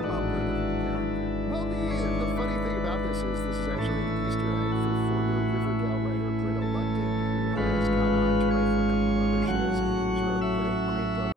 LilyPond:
<<
  \new Staff \with { instrumentName = "Pipe organ" } { \time 4/4 \key a \major \tempo 4 = 64 fis'4 e'4 cis''8 b'4. | a'4 fis'4 e'4 a'4 | b'4 cis''4 fis''4 e''4 | }
  \new Staff \with { instrumentName = "Pipe organ" } { \clef bass \time 4/4 \key a \major <gis,, gis, e d' e'>1 | <a,, a, e cis' e'>1 | <gis,, gis, gis cis' eis'>2 <a,, a, fis cis' fis'>2 | }
>>